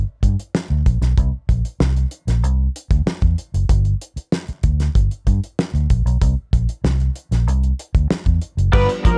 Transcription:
0.23 fingered electric bass G2, kick, closed hi-hat
0.39 closed hi-hat
0.55 snare
0.70 fingered electric bass D2
0.86 fingered electric bass A#1, kick, closed hi-hat
1.01 fingered electric bass B1, snare, closed hi-hat
1.18 fingered electric bass C2, kick, closed hi-hat
1.49 fingered electric bass A#1, kick, closed hi-hat
1.65 closed hi-hat
1.80 fingered electric bass C2, snare
1.96 closed hi-hat
2.11 closed hi-hat
2.27 fingered electric bass A#1, snare, closed hi-hat
2.43 fingered electric bass C2, closed hi-hat
2.76 closed hi-hat
2.91 fingered electric bass D2, kick, closed hi-hat
3.06 muted fingered electric bass stroke, snare
3.22 fingered electric bass E2, kick, closed hi-hat
3.38 closed hi-hat
3.54 fingered electric bass F#1, closed hi-hat
3.69 fingered electric bass G1, kick, closed hi-hat
3.85 closed hi-hat
4.01 closed hi-hat
4.16 muted fingered electric bass stroke, closed hi-hat
4.32 snare
4.48 muted fingered electric bass stroke, closed hi-hat
4.63 fingered electric bass D2, kick, closed hi-hat
4.80 snare, closed hi-hat
4.95 fingered electric bass G1, kick, closed hi-hat
5.11 closed hi-hat
5.27 fingered electric bass G2, kick, closed hi-hat
5.44 closed hi-hat
5.59 snare
5.74 fingered electric bass D2, closed hi-hat
5.90 fingered electric bass A#1, kick, closed hi-hat
6.06 fingered electric bass B1, closed hi-hat
6.21 fingered electric bass C2, kick, closed hi-hat
6.53 fingered electric bass A#1, kick, closed hi-hat
6.69 closed hi-hat
6.84 fingered electric bass C2, snare
7.00 closed hi-hat
7.16 closed hi-hat
7.31 fingered electric bass A#1, snare, closed hi-hat
7.47 fingered electric bass C2, closed hi-hat
7.63 closed hi-hat
7.79 closed hi-hat
7.95 fingered electric bass D2, kick, closed hi-hat
8.11 muted fingered electric bass stroke, snare
8.26 fingered electric bass E2, kick, closed hi-hat
8.42 closed hi-hat
8.57 fingered electric bass F#1, closed hi-hat
8.72 fingered electric bass G1, tonewheel organ F3 G3 B3 D4, clean electric guitar G3 B3 F4 A#4 D5, analog synth lead B4, kick, crash
8.88 muted clean electric guitar stroke, closed hi-hat
9.03 clean electric guitar F3, analog synth lead A#4, muted clean electric guitar stroke, muted fingered electric bass stroke, kick, closed hi-hat

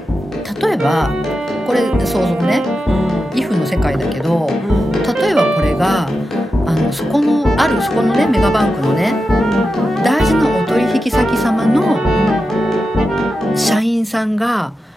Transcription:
0.08 tuba G1, davul low
0.22 davul high
0.32 euphonium A#3, trombone D4, davul high
0.56 tuba D2, davul high
0.69 davul high
0.80 euphonium A#3, trombone D4, alto saxophone A#4, davul high
1.01 tuba D2, alto saxophone F#4, davul low
1.14 davul high
1.24 euphonium F#3, trombone A3, alto saxophone D4, davul high
1.48 tuba A1, davul high
1.59 davul high
1.70 euphonium F#3, trombone A3, alto saxophone C4, davul high
1.93 tuba G1, alto saxophone A#3, davul low
2.06 davul high
2.17 euphonium G3, trombone A#3, davul high
2.40 tuba D2, alto saxophone C4, davul high
2.64 euphonium G3, trombone A#3, alto saxophone D4, davul high
2.86 tuba D2, alto saxophone D4, davul low
3.00 davul high
3.09 euphonium F#3, trombone A3, davul high
3.21 davul high
3.32 tuba A1, alto saxophone F#4, davul high
3.40 alto saxophone D#4
3.48 alto saxophone F#4
3.54 euphonium F#3, trombone A3, davul high
3.66 davul high
3.77 tuba G1, davul low
3.91 davul high
4.01 euphonium G3, trombone A#3, davul high
4.25 tuba D2, davul high
4.38 davul high
4.47 euphonium G3, trombone A#3, davul high
4.69 tuba D2, alto saxophone A4, davul low
4.82 davul high
4.92 euphonium F#3, alto saxophone A#4, davul high
4.96 trombone A3
5.15 tuba A1, alto saxophone C5, davul high
5.30 davul high
5.37 euphonium F#3, alto saxophone D5, davul high
5.41 trombone A3
5.62 tuba G1, davul low
5.73 davul high
5.85 euphonium G3, trombone A#3, davul high
6.08 tuba D2, davul high
6.19 davul high
6.31 euphonium G3, trombone A#3, davul high
6.53 tuba G1, davul low
6.66 davul high
6.77 euphonium G3, trombone A#3, davul high
6.88 davul high
6.99 tuba D2, davul high
7.11 davul high
7.22 euphonium G3, trombone A#3, davul high
7.35 davul high
7.44 tuba G1, euphonium G3, trombone A#3, cornet A4, davul low
7.57 cornet A#4
7.68 euphonium G3, trombone A#3, davul high
7.78 cornet G4, davul high
7.88 tuba D2, cornet F#4, davul high
7.93 euphonium G3, trombone A#3
8.04 davul high
8.10 cornet G4
8.15 euphonium G3, trombone A#3, davul high
8.23 cornet A4, davul high
8.33 cornet A4, davul low
8.38 tuba D2, euphonium F#3, trombone A3
8.57 cornet G4, davul high
8.61 euphonium F#3, trombone A3
8.68 cornet F#4
8.74 davul high
8.83 tuba G#1, euphonium F#3, trombone A3, cornet A4, davul high
8.94 davul high
9.07 euphonium F#3, trombone A3, davul high
9.19 davul high
9.28 tuba G1, euphonium G3, trombone A#3, cornet A4, davul low
9.41 cornet A#4
9.52 euphonium G3, trombone A#3, davul high
9.64 cornet G4, davul high
9.74 tuba D2, euphonium G3, trombone A#3, cornet F#4, davul high
9.79 cornet D#4
9.85 cornet F#4
9.96 euphonium G3, cornet G4, davul high
10.00 trombone A#3
10.08 cornet A4, davul high
10.19 tuba D2, alto saxophone F#4, cornet A4, davul low
10.24 euphonium F#3, trombone A3
10.31 alto saxophone G4, cornet A#4, davul high
10.42 alto saxophone F#4, cornet A4, davul high
10.46 euphonium F#3, trombone A3
10.56 davul high
10.66 tuba A1, euphonium F#3, trombone A3, alto saxophone D4, cornet F#4, davul high
10.79 davul high
10.91 euphonium F#3, trombone A3, davul high
11.03 davul high
11.12 tuba G1, euphonium G3, trombone A#3, alto saxophone D4, cornet A4, davul low
11.23 alto saxophone G4, cornet A#4
11.36 euphonium G3, trombone A#3, davul high
11.47 alto saxophone D#4, cornet G4, davul high
11.57 tuba D2, euphonium G3, trombone A#3, cornet F#4, davul high
11.61 alto saxophone D4
11.71 davul high
11.80 euphonium G3, trombone A#3, alto saxophone D#4, cornet G4, davul high
11.93 alto saxophone F#4, cornet A4, davul high
12.04 tuba D2, euphonium F#3, trombone A3, alto saxophone F#4, cornet A4, davul low
12.26 euphonium F#3, trombone A3, alto saxophone D#4, cornet G4, davul high
12.39 alto saxophone D4, cornet F#4, davul high
12.49 tuba A1, euphonium F#3, trombone A3, alto saxophone F#4, cornet A4, davul high
12.62 davul high
12.72 euphonium F#3, trombone A3, davul high
12.85 davul high
12.94 tuba G1, euphonium G3, trombone A#3, cornet A4, davul low
12.99 alto saxophone D4
13.08 alto saxophone G4, cornet A#4
13.17 euphonium G3, trombone A#3, davul high
13.30 cornet G4, davul high
13.34 alto saxophone D#4
13.40 tuba D2, euphonium G3, trombone A#3, cornet F#4, davul high
13.46 alto saxophone D4
13.53 davul high
13.63 euphonium G3, trombone A#3, cornet G4, davul high
13.68 alto saxophone D#4
13.76 davul high

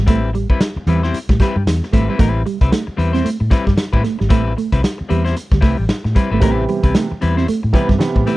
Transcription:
0.06 fingered electric bass A1, clean electric guitar G3 A3 C4 E4 B4, kick, closed hi-hat
0.24 muted clean electric guitar stroke
0.33 clean electric guitar G3, muted clean electric guitar stroke, closed hi-hat
0.50 clean electric guitar G3 C4 E4 B4, kick
0.60 muted clean electric guitar stroke, snare, closed hi-hat
0.76 muted fingered electric bass stroke, muted clean electric guitar stroke
0.87 fingered electric bass E2, clean electric guitar E3 G3 C4 E4 B4, closed hi-hat
1.03 clean electric guitar G3 C4 E4 C5, snare
1.14 muted fingered electric bass stroke, muted clean electric guitar stroke, closed hi-hat
1.29 fingered electric bass A2, clean electric guitar G3, muted clean electric guitar stroke, kick, snare
1.40 clean electric guitar G3 C4 E4 B4, kick, snare, closed hi-hat
1.56 fingered electric bass G2, muted clean electric guitar stroke
1.66 fingered electric bass E2, muted clean electric guitar stroke, snare, closed hi-hat
1.83 muted clean electric guitar stroke, snare
1.93 fingered electric bass G#1, clean electric guitar G3 A3 C4 E4 B4, kick, closed hi-hat
2.09 clean electric guitar G3 C4 E4 B4
2.18 fingered electric bass A1, clean electric guitar G3 A3 C4 E4 B4, kick, closed hi-hat
2.35 muted clean electric guitar stroke
2.46 clean electric guitar G3, muted clean electric guitar stroke, closed hi-hat
2.61 fingered electric bass C2, clean electric guitar G3 C4 E4 B4, kick, closed hi-hat
2.72 clean electric guitar A3, muted clean electric guitar stroke, snare, closed hi-hat
2.87 muted clean electric guitar stroke, muted fingered electric bass stroke
2.97 fingered electric bass E2, clean electric guitar G3 C4 E4 B4, muted clean electric guitar stroke, closed hi-hat
3.13 clean electric guitar G3 C4 E4 C5, snare, closed hi-hat
3.24 clean electric guitar A3, muted fingered electric bass stroke, closed hi-hat
3.40 fingered electric bass A2, muted clean electric guitar stroke
3.50 clean electric guitar G3 C4 E4 B4, muted clean electric guitar stroke, kick, snare, closed hi-hat
3.66 fingered electric bass G2, clean electric guitar G3, muted clean electric guitar stroke, kick, snare
3.77 muted clean electric guitar stroke, snare, closed hi-hat
3.93 fingered electric bass A2, clean electric guitar G3 C4 E4 B4, kick
4.04 clean electric guitar A3, muted clean electric guitar stroke, snare, closed hi-hat
4.19 fingered electric bass G#1, clean electric guitar G3, muted clean electric guitar stroke, snare
4.29 fingered electric bass A1, clean electric guitar G3 A3 C4 E4 B4, kick, closed hi-hat
4.47 muted clean electric guitar stroke
4.57 clean electric guitar A3, muted clean electric guitar stroke, closed hi-hat
4.72 fingered electric bass C2, clean electric guitar G3 C4 E4 B4, kick, closed hi-hat
4.82 muted clean electric guitar stroke, snare, closed hi-hat
4.98 muted clean electric guitar stroke, muted fingered electric bass stroke
5.09 fingered electric bass E2, clean electric guitar G3 C4 E4 B4, closed hi-hat
5.25 clean electric guitar G3 C4 E4 C5, snare, closed hi-hat
5.36 muted clean electric guitar stroke, closed hi-hat
5.52 fingered electric bass D2, clean electric guitar G3, muted clean electric guitar stroke, kick, snare
5.61 fingered electric bass C2, clean electric guitar G3 A3 C4 E4 B4, kick, snare, open hi-hat
5.78 fingered electric bass A1, muted clean electric guitar stroke
5.89 muted clean electric guitar stroke, snare, closed hi-hat
6.04 fingered electric bass A2, muted clean electric guitar stroke, snare
6.15 clean electric guitar G3 C4 E4 B4, kick, closed hi-hat
6.31 fingered electric bass G#1, clean electric guitar G3 A3 C4 E4 B4
6.40 fingered electric bass A1, upright piano C3 E3 G3 B3, clean electric guitar G3 A3 C4 E4 B4, kick, closed hi-hat
6.60 muted clean electric guitar stroke
6.68 clean electric guitar G3, muted clean electric guitar stroke, closed hi-hat
6.83 fingered electric bass C2, clean electric guitar G3 C4 E4 B4, kick, closed hi-hat
6.95 clean electric guitar A3, muted clean electric guitar stroke, snare, closed hi-hat
7.11 muted fingered electric bass stroke, muted clean electric guitar stroke
7.21 fingered electric bass E2, clean electric guitar G3 C4 E4 B4, muted clean electric guitar stroke, closed hi-hat
7.37 clean electric guitar G3 C4 E4 C5, snare
7.48 clean electric guitar A3, muted clean electric guitar stroke, muted fingered electric bass stroke, closed hi-hat
7.63 fingered electric bass A2, muted clean electric guitar stroke
7.73 upright piano C3 E3 G3 B3, clean electric guitar G3 C4 E4 B4, muted clean electric guitar stroke, kick, snare, closed hi-hat
7.89 fingered electric bass G2, clean electric guitar G3, muted clean electric guitar stroke, kick, snare
7.98 upright piano C3 E3 G3 B3, muted clean electric guitar stroke, snare, closed hi-hat
8.16 fingered electric bass A2, muted clean electric guitar stroke, kick
8.26 clean electric guitar G3 A3 C4 E4 B4, snare, closed hi-hat

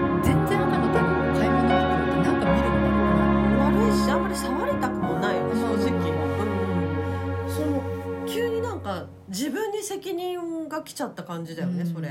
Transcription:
Already playing: grand piano C#2 G#2 G#3 F4 G#4 C#5, cello section C#2, viola section C#4 F4
0.02 grand piano G#2
0.25 cello section D#2, grand piano D#2, viola section C#4 F#4
0.48 grand piano A#2
0.72 grand piano F#3
0.94 grand piano F#4 A#4
1.20 grand piano C#5
1.44 grand piano F#4
1.70 grand piano C#5 F#5
1.94 grand piano F#4
2.22 grand piano A#2
2.46 grand piano C#2 C#5, cello section C#2, viola section F4
2.73 grand piano G#2
2.99 grand piano G#3
3.27 grand piano F4
3.55 grand piano C#5
3.83 grand piano G#4
4.11 grand piano C#5
4.41 grand piano F4
4.71 grand piano G#2
5.02 grand piano F#2 F#5, cello section F#2, viola section C#4 A#4
5.08 grand piano F#3
5.15 grand piano A#3
5.23 grand piano F#4
5.30 grand piano C#5
5.37 grand piano F#5

